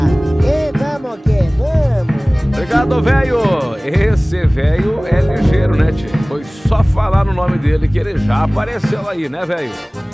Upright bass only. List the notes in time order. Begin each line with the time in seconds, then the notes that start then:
Already playing: D#2
1.26 B1
1.74 A#1
2.42 C#2
2.75 D#2
3.96 D#2
4.44 D#2
5.12 G1
5.45 G#1
6.65 F#1
7.14 B1
7.81 G#1
8.15 G#1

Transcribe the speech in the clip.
E vamos que vamos. Obrigado, velho! Esse velho é ligeiro, né, tia? Foi só falar no nome dele que ele já apareceu aí, né, velho?